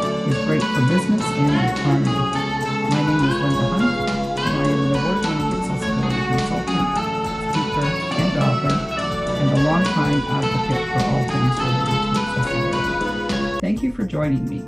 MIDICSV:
0, 0, Header, 1, 7, 480
1, 0, Start_track
1, 0, Tempo, 577478
1, 21, Time_signature, 4, 2, 24, 8
1, 11303, End_track
2, 0, Start_track
2, 0, Title_t, "String machine"
2, 0, Program_c, 0, 50
2, 0, Note_on_c, 0, 69, 86
2, 14, Note_on_c, 0, 78, 77
2, 16, Note_on_c, 0, 73, 74
2, 20, Note_on_c, 0, 85, 95
2, 1897, Note_off_c, 0, 69, 0
2, 1919, Note_off_c, 0, 78, 0
2, 1920, Note_off_c, 0, 73, 0
2, 1946, Note_on_c, 0, 77, 80
2, 1950, Note_on_c, 0, 68, 80
2, 1954, Note_on_c, 0, 83, 80
2, 3828, Note_off_c, 0, 85, 0
2, 3845, Note_off_c, 0, 77, 0
2, 3847, Note_off_c, 0, 68, 0
2, 3847, Note_on_c, 0, 85, 81
2, 3849, Note_off_c, 0, 83, 0
2, 3852, Note_on_c, 0, 69, 86
2, 3853, Note_on_c, 0, 78, 80
2, 3856, Note_on_c, 0, 86, 90
2, 5755, Note_off_c, 0, 85, 0
2, 5758, Note_off_c, 0, 69, 0
2, 5758, Note_off_c, 0, 78, 0
2, 5760, Note_off_c, 0, 86, 0
2, 5780, Note_on_c, 0, 78, 75
2, 5781, Note_on_c, 0, 69, 80
2, 5782, Note_on_c, 0, 85, 79
2, 5785, Note_on_c, 0, 88, 93
2, 7674, Note_off_c, 0, 69, 0
2, 7680, Note_on_c, 0, 83, 80
2, 7682, Note_off_c, 0, 85, 0
2, 7683, Note_off_c, 0, 88, 0
2, 7684, Note_on_c, 0, 69, 81
2, 7687, Note_on_c, 0, 86, 97
2, 9585, Note_off_c, 0, 78, 0
2, 9591, Note_off_c, 0, 69, 0
2, 9593, Note_off_c, 0, 86, 0
2, 9628, Note_on_c, 0, 77, 78
2, 9631, Note_on_c, 0, 68, 85
2, 9631, Note_on_c, 0, 85, 98
2, 11303, Note_off_c, 0, 68, 0
2, 11303, Note_off_c, 0, 77, 0
2, 11303, Note_off_c, 0, 83, 0
2, 11303, Note_off_c, 0, 85, 0
2, 11303, End_track
3, 0, Start_track
3, 0, Title_t, "Clean electric guitar"
3, 0, Program_c, 1, 27
3, 0, Note_on_c, 1, 74, 101
3, 259, Note_off_c, 1, 74, 0
3, 262, Note_on_c, 1, 73, 91
3, 509, Note_off_c, 1, 73, 0
3, 514, Note_on_c, 1, 71, 96
3, 745, Note_off_c, 1, 71, 0
3, 755, Note_on_c, 1, 71, 92
3, 818, Note_off_c, 1, 71, 0
3, 1001, Note_on_c, 1, 69, 100
3, 1215, Note_off_c, 1, 69, 0
3, 1235, Note_on_c, 1, 66, 94
3, 1576, Note_off_c, 1, 66, 0
3, 1576, Note_on_c, 1, 64, 94
3, 1675, Note_off_c, 1, 64, 0
3, 1718, Note_on_c, 1, 68, 90
3, 1953, Note_off_c, 1, 68, 0
3, 1956, Note_on_c, 1, 69, 103
3, 2196, Note_off_c, 1, 69, 0
3, 2209, Note_on_c, 1, 69, 89
3, 2442, Note_off_c, 1, 69, 0
3, 2449, Note_on_c, 1, 71, 98
3, 2683, Note_off_c, 1, 71, 0
3, 2686, Note_on_c, 1, 73, 109
3, 3159, Note_off_c, 1, 73, 0
3, 3162, Note_on_c, 1, 77, 103
3, 3633, Note_off_c, 1, 77, 0
3, 3637, Note_on_c, 1, 73, 108
3, 4108, Note_off_c, 1, 73, 0
3, 4111, Note_on_c, 1, 71, 93
3, 4354, Note_off_c, 1, 71, 0
3, 4361, Note_on_c, 1, 69, 91
3, 4841, Note_on_c, 1, 73, 103
3, 4846, Note_off_c, 1, 69, 0
3, 4889, Note_off_c, 1, 73, 0
3, 5010, Note_on_c, 1, 68, 72
3, 5062, Note_off_c, 1, 68, 0
3, 5074, Note_on_c, 1, 66, 92
3, 5515, Note_off_c, 1, 66, 0
3, 5548, Note_on_c, 1, 68, 94
3, 5787, Note_off_c, 1, 68, 0
3, 5790, Note_on_c, 1, 69, 99
3, 6028, Note_off_c, 1, 69, 0
3, 6038, Note_on_c, 1, 69, 84
3, 6254, Note_off_c, 1, 69, 0
3, 6275, Note_on_c, 1, 71, 95
3, 6508, Note_off_c, 1, 71, 0
3, 6512, Note_on_c, 1, 73, 96
3, 6742, Note_off_c, 1, 73, 0
3, 6746, Note_on_c, 1, 74, 95
3, 6967, Note_off_c, 1, 74, 0
3, 6990, Note_on_c, 1, 76, 93
3, 7397, Note_off_c, 1, 76, 0
3, 7407, Note_on_c, 1, 76, 74
3, 7455, Note_off_c, 1, 76, 0
3, 7458, Note_on_c, 1, 74, 101
3, 7951, Note_off_c, 1, 74, 0
3, 7954, Note_on_c, 1, 73, 86
3, 8189, Note_off_c, 1, 73, 0
3, 8193, Note_on_c, 1, 71, 95
3, 8633, Note_off_c, 1, 71, 0
3, 8669, Note_on_c, 1, 69, 91
3, 8888, Note_off_c, 1, 69, 0
3, 8915, Note_on_c, 1, 66, 84
3, 9354, Note_off_c, 1, 66, 0
3, 9395, Note_on_c, 1, 68, 87
3, 9634, Note_off_c, 1, 68, 0
3, 9641, Note_on_c, 1, 69, 95
3, 9862, Note_off_c, 1, 69, 0
3, 9872, Note_on_c, 1, 69, 86
3, 10111, Note_off_c, 1, 69, 0
3, 10115, Note_on_c, 1, 71, 91
3, 10330, Note_off_c, 1, 71, 0
3, 10362, Note_on_c, 1, 73, 98
3, 10578, Note_off_c, 1, 73, 0
3, 10581, Note_on_c, 1, 71, 92
3, 11026, Note_off_c, 1, 71, 0
3, 11076, Note_on_c, 1, 73, 96
3, 11303, Note_off_c, 1, 73, 0
3, 11303, End_track
4, 0, Start_track
4, 0, Title_t, "Synth keys"
4, 0, Program_c, 2, 88
4, 0, Control_c, 2, 64, 127
4, 2, Note_on_c, 2, 54, 68
4, 6, Note_on_c, 2, 57, 61
4, 19, Note_on_c, 2, 61, 62
4, 31, Control_c, 2, 64, 0
4, 31, Note_on_c, 2, 62, 61
4, 37, Note_on_c, 2, 69, 78
4, 168, Control_c, 2, 64, 127
4, 1899, Note_off_c, 2, 54, 0
4, 1901, Note_off_c, 2, 57, 0
4, 1908, Note_off_c, 2, 61, 0
4, 1914, Note_off_c, 2, 62, 0
4, 1917, Note_off_c, 2, 69, 0
4, 1928, Note_on_c, 2, 52, 55
4, 1935, Note_on_c, 2, 56, 65
4, 1951, Note_on_c, 2, 59, 63
4, 1954, Control_c, 2, 64, 0
4, 1958, Note_on_c, 2, 61, 65
4, 1969, Note_on_c, 2, 68, 76
4, 1982, Note_on_c, 2, 53, 70
4, 1994, Note_off_c, 2, 52, 0
4, 2099, Control_c, 2, 64, 127
4, 3826, Note_off_c, 2, 56, 0
4, 3833, Note_off_c, 2, 59, 0
4, 3837, Note_off_c, 2, 61, 0
4, 3841, Note_on_c, 2, 54, 66
4, 3843, Note_off_c, 2, 68, 0
4, 3849, Note_off_c, 2, 53, 0
4, 3850, Note_on_c, 2, 57, 64
4, 3860, Note_on_c, 2, 61, 62
4, 3870, Note_on_c, 2, 62, 61
4, 3874, Control_c, 2, 64, 0
4, 3882, Note_on_c, 2, 69, 75
4, 4001, Control_c, 2, 64, 127
4, 5738, Note_off_c, 2, 54, 0
4, 5743, Note_off_c, 2, 57, 0
4, 5747, Note_off_c, 2, 61, 0
4, 5753, Note_off_c, 2, 62, 0
4, 5758, Note_off_c, 2, 69, 0
4, 5766, Note_on_c, 2, 54, 69
4, 5773, Note_on_c, 2, 57, 61
4, 5785, Note_on_c, 2, 61, 61
4, 5791, Control_c, 2, 64, 0
4, 5795, Note_on_c, 2, 64, 60
4, 5805, Note_on_c, 2, 69, 70
4, 5934, Control_c, 2, 64, 127
4, 7660, Note_off_c, 2, 54, 0
4, 7663, Note_off_c, 2, 57, 0
4, 7669, Note_off_c, 2, 61, 0
4, 7674, Note_off_c, 2, 64, 0
4, 7679, Note_off_c, 2, 69, 0
4, 7681, Note_on_c, 2, 57, 70
4, 7691, Note_on_c, 2, 59, 63
4, 7699, Note_on_c, 2, 62, 64
4, 7708, Note_on_c, 2, 66, 66
4, 7712, Control_c, 2, 64, 0
4, 7717, Note_on_c, 2, 71, 78
4, 7872, Control_c, 2, 64, 127
4, 9576, Note_off_c, 2, 57, 0
4, 9581, Note_off_c, 2, 59, 0
4, 9585, Note_off_c, 2, 62, 0
4, 9590, Note_off_c, 2, 66, 0
4, 9594, Note_off_c, 2, 71, 0
4, 9608, Note_on_c, 2, 56, 68
4, 9622, Note_on_c, 2, 59, 61
4, 9628, Note_on_c, 2, 61, 65
4, 9630, Control_c, 2, 64, 0
4, 9640, Note_on_c, 2, 65, 62
4, 9653, Note_on_c, 2, 71, 78
4, 9757, Control_c, 2, 64, 127
4, 11303, Note_off_c, 2, 56, 0
4, 11303, Note_off_c, 2, 59, 0
4, 11303, Note_off_c, 2, 61, 0
4, 11303, Note_off_c, 2, 65, 0
4, 11303, Note_off_c, 2, 71, 0
4, 11303, End_track
5, 0, Start_track
5, 0, Title_t, "Nylon-string guitar"
5, 0, Program_c, 3, 24
5, 0, Note_on_c, 3, 54, 66
5, 26, Note_on_c, 3, 50, 82
5, 263, Note_off_c, 3, 54, 0
5, 267, Note_on_c, 3, 57, 63
5, 512, Note_on_c, 3, 59, 67
5, 651, Note_off_c, 3, 59, 0
5, 651, Note_on_c, 3, 61, 54
5, 759, Note_on_c, 3, 66, 70
5, 977, Note_off_c, 3, 57, 0
5, 987, Note_on_c, 3, 57, 73
5, 1210, Note_off_c, 3, 61, 0
5, 1220, Note_on_c, 3, 61, 62
5, 1463, Note_off_c, 3, 66, 0
5, 1473, Note_on_c, 3, 66, 74
5, 1698, Note_off_c, 3, 61, 0
5, 1702, Note_on_c, 3, 61, 68
5, 1933, Note_off_c, 3, 50, 0
5, 1936, Note_on_c, 3, 49, 85
5, 1997, Note_off_c, 3, 57, 0
5, 2000, Note_off_c, 3, 66, 0
5, 2178, Note_on_c, 3, 56, 60
5, 2422, Note_off_c, 3, 61, 0
5, 2426, Note_on_c, 3, 59, 66
5, 2671, Note_on_c, 3, 65, 65
5, 2895, Note_off_c, 3, 56, 0
5, 2905, Note_on_c, 3, 56, 68
5, 3128, Note_off_c, 3, 59, 0
5, 3138, Note_on_c, 3, 59, 66
5, 3378, Note_off_c, 3, 65, 0
5, 3388, Note_on_c, 3, 65, 72
5, 3620, Note_off_c, 3, 59, 0
5, 3634, Note_on_c, 3, 59, 66
5, 3859, Note_off_c, 3, 49, 0
5, 3869, Note_on_c, 3, 50, 80
5, 3917, Note_off_c, 3, 56, 0
5, 3918, Note_off_c, 3, 65, 0
5, 3921, Note_off_c, 3, 59, 0
5, 4114, Note_on_c, 3, 57, 61
5, 4351, Note_on_c, 3, 61, 61
5, 4576, Note_on_c, 3, 66, 68
5, 4818, Note_off_c, 3, 57, 0
5, 4821, Note_on_c, 3, 57, 69
5, 5064, Note_off_c, 3, 61, 0
5, 5068, Note_on_c, 3, 61, 63
5, 5302, Note_off_c, 3, 66, 0
5, 5306, Note_on_c, 3, 66, 74
5, 5541, Note_off_c, 3, 61, 0
5, 5544, Note_on_c, 3, 61, 64
5, 5786, Note_off_c, 3, 50, 0
5, 5789, Note_on_c, 3, 45, 81
5, 6020, Note_off_c, 3, 57, 0
5, 6023, Note_on_c, 3, 54, 62
5, 6263, Note_off_c, 3, 61, 0
5, 6266, Note_on_c, 3, 61, 67
5, 6513, Note_off_c, 3, 66, 0
5, 6516, Note_on_c, 3, 62, 70
5, 6647, Note_off_c, 3, 62, 0
5, 6647, Note_on_c, 3, 64, 60
5, 6743, Note_off_c, 3, 54, 0
5, 6746, Note_on_c, 3, 54, 72
5, 6975, Note_off_c, 3, 61, 0
5, 6985, Note_on_c, 3, 61, 64
5, 7221, Note_off_c, 3, 64, 0
5, 7231, Note_on_c, 3, 64, 74
5, 7463, Note_off_c, 3, 61, 0
5, 7705, Note_off_c, 3, 45, 0
5, 7713, Note_on_c, 3, 47, 81
5, 7759, Note_off_c, 3, 64, 0
5, 7940, Note_off_c, 3, 54, 0
5, 7944, Note_on_c, 3, 57, 62
5, 8191, Note_on_c, 3, 62, 65
5, 8436, Note_on_c, 3, 66, 70
5, 8662, Note_off_c, 3, 57, 0
5, 8673, Note_on_c, 3, 57, 72
5, 8889, Note_off_c, 3, 62, 0
5, 8899, Note_on_c, 3, 62, 71
5, 9133, Note_off_c, 3, 66, 0
5, 9143, Note_on_c, 3, 66, 75
5, 9373, Note_off_c, 3, 62, 0
5, 9383, Note_on_c, 3, 62, 65
5, 9616, Note_on_c, 3, 49, 81
5, 9625, Note_off_c, 3, 47, 0
5, 9674, Note_off_c, 3, 62, 0
5, 9674, Note_off_c, 3, 66, 0
5, 9678, Note_off_c, 3, 57, 0
5, 9859, Note_on_c, 3, 56, 63
5, 10098, Note_on_c, 3, 59, 67
5, 10334, Note_on_c, 3, 65, 71
5, 10555, Note_off_c, 3, 56, 0
5, 10565, Note_on_c, 3, 56, 71
5, 10809, Note_off_c, 3, 59, 0
5, 10819, Note_on_c, 3, 59, 68
5, 11051, Note_off_c, 3, 65, 0
5, 11061, Note_on_c, 3, 65, 72
5, 11283, Note_off_c, 3, 59, 0
5, 11303, Note_off_c, 3, 49, 0
5, 11303, Note_off_c, 3, 56, 0
5, 11303, Note_off_c, 3, 65, 0
5, 11303, End_track
6, 0, Start_track
6, 0, Title_t, "Picked electric bass"
6, 0, Program_c, 4, 34
6, 19, Note_on_c, 4, 38, 113
6, 212, Note_off_c, 4, 38, 0
6, 387, Note_on_c, 4, 38, 98
6, 668, Note_off_c, 4, 38, 0
6, 741, Note_on_c, 4, 42, 95
6, 933, Note_off_c, 4, 42, 0
6, 981, Note_on_c, 4, 33, 100
6, 1173, Note_off_c, 4, 33, 0
6, 1217, Note_on_c, 4, 37, 92
6, 1411, Note_off_c, 4, 37, 0
6, 1456, Note_on_c, 4, 37, 102
6, 1650, Note_off_c, 4, 37, 0
6, 1698, Note_on_c, 4, 42, 91
6, 1892, Note_off_c, 4, 42, 0
6, 1941, Note_on_c, 4, 37, 110
6, 2134, Note_off_c, 4, 37, 0
6, 2183, Note_on_c, 4, 37, 106
6, 2480, Note_off_c, 4, 37, 0
6, 2665, Note_on_c, 4, 37, 104
6, 2856, Note_off_c, 4, 37, 0
6, 2900, Note_on_c, 4, 32, 92
6, 3093, Note_off_c, 4, 32, 0
6, 3140, Note_on_c, 4, 29, 93
6, 3333, Note_off_c, 4, 29, 0
6, 3380, Note_on_c, 4, 37, 97
6, 3573, Note_off_c, 4, 37, 0
6, 3622, Note_on_c, 4, 37, 95
6, 3814, Note_off_c, 4, 37, 0
6, 3864, Note_on_c, 4, 38, 104
6, 4055, Note_off_c, 4, 38, 0
6, 4233, Note_on_c, 4, 38, 88
6, 4512, Note_off_c, 4, 38, 0
6, 4586, Note_on_c, 4, 42, 95
6, 4777, Note_off_c, 4, 42, 0
6, 4820, Note_on_c, 4, 33, 95
6, 5013, Note_off_c, 4, 33, 0
6, 5058, Note_on_c, 4, 37, 87
6, 5251, Note_off_c, 4, 37, 0
6, 5301, Note_on_c, 4, 37, 97
6, 5493, Note_off_c, 4, 37, 0
6, 5542, Note_on_c, 4, 42, 92
6, 5734, Note_off_c, 4, 42, 0
6, 5782, Note_on_c, 4, 33, 110
6, 5974, Note_off_c, 4, 33, 0
6, 6019, Note_on_c, 4, 33, 103
6, 6318, Note_off_c, 4, 33, 0
6, 6505, Note_on_c, 4, 33, 111
6, 6738, Note_off_c, 4, 33, 0
6, 6738, Note_on_c, 4, 40, 96
6, 6931, Note_off_c, 4, 40, 0
6, 6976, Note_on_c, 4, 37, 94
6, 7170, Note_off_c, 4, 37, 0
6, 7219, Note_on_c, 4, 30, 96
6, 7412, Note_off_c, 4, 30, 0
6, 7464, Note_on_c, 4, 33, 91
6, 7655, Note_off_c, 4, 33, 0
6, 7700, Note_on_c, 4, 35, 106
6, 7892, Note_off_c, 4, 35, 0
6, 8070, Note_on_c, 4, 35, 99
6, 8422, Note_off_c, 4, 35, 0
6, 8422, Note_on_c, 4, 38, 98
6, 8613, Note_off_c, 4, 38, 0
6, 8659, Note_on_c, 4, 30, 96
6, 8895, Note_off_c, 4, 30, 0
6, 8895, Note_on_c, 4, 33, 88
6, 9089, Note_off_c, 4, 33, 0
6, 9142, Note_on_c, 4, 33, 101
6, 9379, Note_off_c, 4, 33, 0
6, 9379, Note_on_c, 4, 38, 95
6, 9571, Note_off_c, 4, 38, 0
6, 9616, Note_on_c, 4, 37, 110
6, 9809, Note_off_c, 4, 37, 0
6, 9859, Note_on_c, 4, 37, 106
6, 10156, Note_off_c, 4, 37, 0
6, 10340, Note_on_c, 4, 37, 102
6, 10531, Note_off_c, 4, 37, 0
6, 10579, Note_on_c, 4, 32, 108
6, 10770, Note_off_c, 4, 32, 0
6, 10808, Note_on_c, 4, 44, 90
6, 11004, Note_off_c, 4, 44, 0
6, 11059, Note_on_c, 4, 37, 99
6, 11250, Note_off_c, 4, 37, 0
6, 11303, End_track
7, 0, Start_track
7, 0, Title_t, "Drums"
7, 19, Note_on_c, 9, 51, 74
7, 21, Note_on_c, 9, 36, 107
7, 102, Note_off_c, 9, 51, 0
7, 104, Note_off_c, 9, 36, 0
7, 261, Note_on_c, 9, 51, 54
7, 344, Note_off_c, 9, 51, 0
7, 498, Note_on_c, 9, 51, 80
7, 509, Note_on_c, 9, 38, 119
7, 582, Note_off_c, 9, 51, 0
7, 592, Note_off_c, 9, 38, 0
7, 729, Note_on_c, 9, 51, 62
7, 743, Note_on_c, 9, 36, 90
7, 812, Note_off_c, 9, 51, 0
7, 826, Note_off_c, 9, 36, 0
7, 982, Note_on_c, 9, 36, 92
7, 983, Note_on_c, 9, 51, 70
7, 1065, Note_off_c, 9, 36, 0
7, 1067, Note_off_c, 9, 51, 0
7, 1123, Note_on_c, 9, 38, 36
7, 1207, Note_off_c, 9, 38, 0
7, 1220, Note_on_c, 9, 36, 92
7, 1226, Note_on_c, 9, 51, 69
7, 1303, Note_off_c, 9, 36, 0
7, 1309, Note_off_c, 9, 51, 0
7, 1464, Note_on_c, 9, 38, 115
7, 1472, Note_on_c, 9, 51, 74
7, 1547, Note_off_c, 9, 38, 0
7, 1555, Note_off_c, 9, 51, 0
7, 1705, Note_on_c, 9, 51, 73
7, 1788, Note_off_c, 9, 51, 0
7, 1937, Note_on_c, 9, 51, 76
7, 1944, Note_on_c, 9, 36, 110
7, 2020, Note_off_c, 9, 51, 0
7, 2027, Note_off_c, 9, 36, 0
7, 2184, Note_on_c, 9, 51, 56
7, 2186, Note_on_c, 9, 36, 94
7, 2267, Note_off_c, 9, 51, 0
7, 2269, Note_off_c, 9, 36, 0
7, 2417, Note_on_c, 9, 51, 86
7, 2427, Note_on_c, 9, 38, 116
7, 2500, Note_off_c, 9, 51, 0
7, 2510, Note_off_c, 9, 38, 0
7, 2652, Note_on_c, 9, 51, 64
7, 2666, Note_on_c, 9, 36, 99
7, 2735, Note_off_c, 9, 51, 0
7, 2750, Note_off_c, 9, 36, 0
7, 2905, Note_on_c, 9, 36, 94
7, 2912, Note_on_c, 9, 51, 75
7, 2988, Note_off_c, 9, 36, 0
7, 2995, Note_off_c, 9, 51, 0
7, 3051, Note_on_c, 9, 38, 36
7, 3134, Note_off_c, 9, 38, 0
7, 3142, Note_on_c, 9, 36, 92
7, 3151, Note_on_c, 9, 51, 67
7, 3225, Note_off_c, 9, 36, 0
7, 3234, Note_off_c, 9, 51, 0
7, 3387, Note_on_c, 9, 38, 115
7, 3395, Note_on_c, 9, 51, 78
7, 3470, Note_off_c, 9, 38, 0
7, 3478, Note_off_c, 9, 51, 0
7, 3631, Note_on_c, 9, 51, 75
7, 3714, Note_off_c, 9, 51, 0
7, 3862, Note_on_c, 9, 51, 75
7, 3866, Note_on_c, 9, 36, 120
7, 3945, Note_off_c, 9, 51, 0
7, 3949, Note_off_c, 9, 36, 0
7, 4105, Note_on_c, 9, 51, 54
7, 4188, Note_off_c, 9, 51, 0
7, 4344, Note_on_c, 9, 51, 77
7, 4354, Note_on_c, 9, 38, 115
7, 4427, Note_off_c, 9, 51, 0
7, 4437, Note_off_c, 9, 38, 0
7, 4581, Note_on_c, 9, 51, 61
7, 4589, Note_on_c, 9, 36, 95
7, 4664, Note_off_c, 9, 51, 0
7, 4672, Note_off_c, 9, 36, 0
7, 4826, Note_on_c, 9, 36, 91
7, 4834, Note_on_c, 9, 51, 72
7, 4909, Note_off_c, 9, 36, 0
7, 4917, Note_off_c, 9, 51, 0
7, 4974, Note_on_c, 9, 38, 36
7, 5057, Note_off_c, 9, 38, 0
7, 5062, Note_on_c, 9, 36, 97
7, 5074, Note_on_c, 9, 51, 71
7, 5145, Note_off_c, 9, 36, 0
7, 5157, Note_off_c, 9, 51, 0
7, 5306, Note_on_c, 9, 38, 110
7, 5314, Note_on_c, 9, 51, 76
7, 5389, Note_off_c, 9, 38, 0
7, 5397, Note_off_c, 9, 51, 0
7, 5548, Note_on_c, 9, 51, 74
7, 5631, Note_off_c, 9, 51, 0
7, 5781, Note_on_c, 9, 51, 75
7, 5783, Note_on_c, 9, 36, 113
7, 5864, Note_off_c, 9, 51, 0
7, 5866, Note_off_c, 9, 36, 0
7, 6022, Note_on_c, 9, 51, 52
7, 6023, Note_on_c, 9, 36, 90
7, 6105, Note_off_c, 9, 51, 0
7, 6106, Note_off_c, 9, 36, 0
7, 6259, Note_on_c, 9, 51, 80
7, 6269, Note_on_c, 9, 38, 118
7, 6342, Note_off_c, 9, 51, 0
7, 6352, Note_off_c, 9, 38, 0
7, 6496, Note_on_c, 9, 51, 64
7, 6505, Note_on_c, 9, 36, 90
7, 6579, Note_off_c, 9, 51, 0
7, 6588, Note_off_c, 9, 36, 0
7, 6741, Note_on_c, 9, 36, 95
7, 6746, Note_on_c, 9, 51, 72
7, 6824, Note_off_c, 9, 36, 0
7, 6829, Note_off_c, 9, 51, 0
7, 6890, Note_on_c, 9, 38, 36
7, 6973, Note_off_c, 9, 38, 0
7, 6978, Note_on_c, 9, 36, 93
7, 6990, Note_on_c, 9, 51, 68
7, 7061, Note_off_c, 9, 36, 0
7, 7074, Note_off_c, 9, 51, 0
7, 7228, Note_on_c, 9, 38, 115
7, 7235, Note_on_c, 9, 51, 78
7, 7311, Note_off_c, 9, 38, 0
7, 7319, Note_off_c, 9, 51, 0
7, 7470, Note_on_c, 9, 51, 70
7, 7554, Note_off_c, 9, 51, 0
7, 7703, Note_on_c, 9, 36, 110
7, 7704, Note_on_c, 9, 51, 76
7, 7786, Note_off_c, 9, 36, 0
7, 7787, Note_off_c, 9, 51, 0
7, 7941, Note_on_c, 9, 51, 52
7, 8025, Note_off_c, 9, 51, 0
7, 8185, Note_on_c, 9, 51, 81
7, 8195, Note_on_c, 9, 38, 120
7, 8268, Note_off_c, 9, 51, 0
7, 8278, Note_off_c, 9, 38, 0
7, 8419, Note_on_c, 9, 51, 66
7, 8424, Note_on_c, 9, 36, 92
7, 8502, Note_off_c, 9, 51, 0
7, 8507, Note_off_c, 9, 36, 0
7, 8660, Note_on_c, 9, 36, 94
7, 8663, Note_on_c, 9, 51, 74
7, 8744, Note_off_c, 9, 36, 0
7, 8746, Note_off_c, 9, 51, 0
7, 8803, Note_on_c, 9, 38, 36
7, 8886, Note_off_c, 9, 38, 0
7, 8896, Note_on_c, 9, 36, 92
7, 8900, Note_on_c, 9, 51, 67
7, 8979, Note_off_c, 9, 36, 0
7, 8983, Note_off_c, 9, 51, 0
7, 9139, Note_on_c, 9, 38, 113
7, 9147, Note_on_c, 9, 51, 78
7, 9223, Note_off_c, 9, 38, 0
7, 9230, Note_off_c, 9, 51, 0
7, 9377, Note_on_c, 9, 51, 74
7, 9460, Note_off_c, 9, 51, 0
7, 9614, Note_on_c, 9, 51, 75
7, 9620, Note_on_c, 9, 36, 118
7, 9697, Note_off_c, 9, 51, 0
7, 9703, Note_off_c, 9, 36, 0
7, 9856, Note_on_c, 9, 51, 56
7, 9861, Note_on_c, 9, 36, 94
7, 9939, Note_off_c, 9, 51, 0
7, 9944, Note_off_c, 9, 36, 0
7, 10095, Note_on_c, 9, 51, 81
7, 10105, Note_on_c, 9, 38, 120
7, 10178, Note_off_c, 9, 51, 0
7, 10188, Note_off_c, 9, 38, 0
7, 10334, Note_on_c, 9, 51, 67
7, 10343, Note_on_c, 9, 36, 95
7, 10417, Note_off_c, 9, 51, 0
7, 10426, Note_off_c, 9, 36, 0
7, 10578, Note_on_c, 9, 36, 94
7, 10579, Note_on_c, 9, 51, 73
7, 10661, Note_off_c, 9, 36, 0
7, 10662, Note_off_c, 9, 51, 0
7, 10718, Note_on_c, 9, 38, 36
7, 10801, Note_off_c, 9, 38, 0
7, 10811, Note_on_c, 9, 36, 94
7, 10812, Note_on_c, 9, 51, 72
7, 10894, Note_off_c, 9, 36, 0
7, 10895, Note_off_c, 9, 51, 0
7, 11049, Note_on_c, 9, 38, 119
7, 11057, Note_on_c, 9, 51, 77
7, 11132, Note_off_c, 9, 38, 0
7, 11140, Note_off_c, 9, 51, 0
7, 11303, End_track
0, 0, End_of_file